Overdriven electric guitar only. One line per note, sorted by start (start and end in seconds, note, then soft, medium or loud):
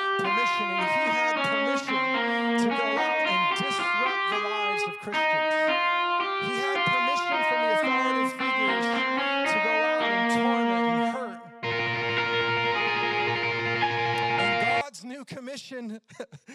0.00 0.25 G4 medium
0.25 0.81 F4 medium
0.79 1.05 D#4 medium
1.07 1.35 D#4 medium
1.37 1.73 C#4 medium
1.88 2.14 C4 medium
2.14 2.65 A#3 medium
2.71 2.97 C#4 medium
2.98 3.22 D#4 medium
3.26 3.50 F4 medium
3.52 3.79 G4 medium
3.80 4.04 F4 medium
4.06 4.32 G4 medium
4.32 4.83 G#4 medium
5.14 5.69 D#4 medium
5.68 6.18 F4 medium
6.20 6.75 G4 medium
6.76 7.31 F4 medium
7.32 7.83 D#4 loud
7.84 8.22 C4 medium
8.40 8.67 C4 medium
8.67 8.94 A#3 medium
8.93 9.18 C4 medium
9.18 9.45 C#4 medium
9.46 10.02 D#4 medium
10.01 11.06 A#3 medium
12.18 12.70 A#4 medium
12.76 13.26 G#4 medium
13.82 14.34 G#5 medium
14.39 14.81 F5 medium